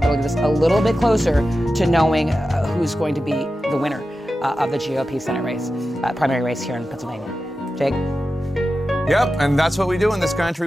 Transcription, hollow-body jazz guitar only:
X:1
M:4/4
L:1/16
Q:"Swing 16ths" 1/4=91
K:G#dor
V:1 name="Hollow-body jazz guitar"
e2 d2 c4 z8 | z4 d2 c4 B2 A4 | F8 z8 | z4 A2 c d d6 c2 |]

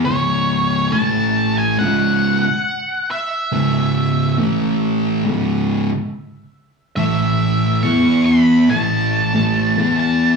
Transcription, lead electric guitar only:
X:1
M:4/4
L:1/16
Q:1/4=70
K:C#m
V:1 name="Lead electric guitar"
c4 a3 g f6 e2- | e4 z12 | e4 c'2 b2 a6 a2 |]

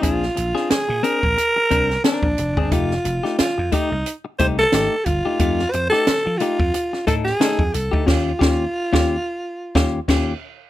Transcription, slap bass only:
X:1
M:4/4
L:1/16
Q:"Swing 16ths" 1/4=90
K:Fmix
V:1 name="Slap bass" clef=bass
B,,,2 B,,, z2 B,, z B,,, z2 C,,2 z B,,, F,,, G,,, | F,,,2 F,,, z2 F,, z C,, z2 C,,2 _A,,, z G,,, z | F,,2 F,, z2 F, z F,, z2 A,,2 z F,, C,, D,, | E,,2 E,,2 z E,,2 z3 E,,2 E,,2 z2 |]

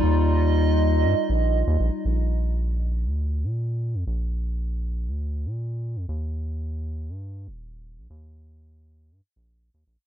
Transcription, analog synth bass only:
X:1
M:4/4
L:1/16
Q:1/4=119
K:Bb
V:1 name="Analog synth bass" clef=bass
E,,8 G,, z B,,,3 E,, B,,, z | B,,,8 D,,3 B,,4 F,, | B,,,8 D,,3 B,,4 F,, | E,,8 G,,3 E,,,4 B,,, |
E,,8 G,, z B,,,3 E,, B,,, z |]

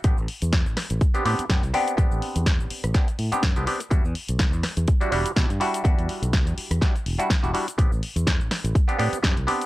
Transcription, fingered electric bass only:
X:1
M:4/4
L:1/16
Q:"Swing 16ths" 1/4=124
K:Ador
V:1 name="Fingered electric bass" clef=bass
A,,, A,,, z E,,2 A,,, z A,,, z2 A,, z F,, C,, z2 | A,,, A,,, z E,,2 A,,, z A,,, z2 A,, z F,, C,, z2 | E,, E,, z B,,,2 E,, z E,, z2 E,,, z B,, G,, z2 | E,, E,, z B,,,2 E,, z E,, z2 E,,, z2 E,,, z2 |
A,,, A,,, z E,,2 A,,, z A,,, z2 A,, z F,, C,, z2 |]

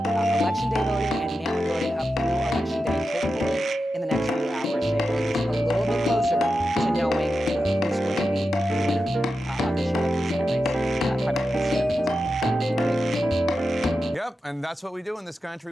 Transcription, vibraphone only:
X:1
M:4/4
L:1/8
Q:1/4=170
K:F
V:1 name="Vibraphone"
f f a2 g3 z | A c e2 f2 z e- | e d c _d4 c- | [K:Bblyd] c z d d c3 d- |
d2 f f _a3 c- | c2 d d c2 d2 | f4 z3 c- | c z d d c3 d- |
d2 _e e g3 c- | c2 d d c2 d2 |]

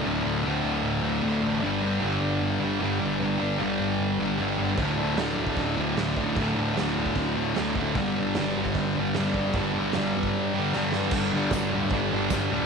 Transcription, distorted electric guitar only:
X:1
M:4/4
L:1/8
Q:1/4=152
K:Glyd
V:1 name="Distorted electric guitar" clef=bass
[D,,A,,D,] [A,,D,] [D,,A,,D,]3 [A,,D,] [D,,A,,D,] [A,,D,] | [G,,D,G,] [D,G,] [G,,D,G,]3 [D,G,] [G,,D,G,] [D,G,] | [G,,D,G,] [D,G,] [G,,D,G,]3 [D,G,] [G,,D,G,] [D,G,] | [D,,A,,D,] [A,,D,] [D,,A,,D,]3 [A,,D,] [D,,A,,D,] [A,,D,] |
[D,,A,,D,] [A,,D,] [D,,A,,D,]3 [A,,D,] [D,,A,,D,] [A,,D,] | [G,,D,G,] [D,G,] [G,,D,G,]3 [D,G,] [G,,D,G,] [D,G,] | [G,,D,G,] [D,G,] [G,,D,G,]3 [D,G,] [G,,D,G,] [D,G,] | [G,,D,G,] [G,,D,G,] [G,,D,G,] [G,,D,G,] [G,,D,G,] [G,,D,G,] [G,,D,G,] [G,,D,G,] |]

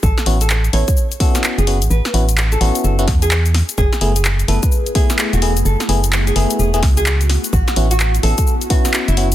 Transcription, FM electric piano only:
X:1
M:4/4
L:1/16
Q:"Swing 16ths" 1/4=128
K:F#m
V:1 name="FM electric piano"
z2 [B,CEF] z3 [B,CEA] z3 [B,CEF]4 [B,CEF] z | z2 [B,CEF] z3 [B,CEF]3 [B,CEF] z6 | z2 [A,B,EG] z3 [A,B,EA] z3 [A,B,EG]4 [A,B,EG] z | z2 [A,B,EG] z3 [A,B,EG]3 [A,B,EG] z6 |
z2 [B,CEF] z3 [B,CEA] z3 [B,CEF]4 [B,CEF] z |]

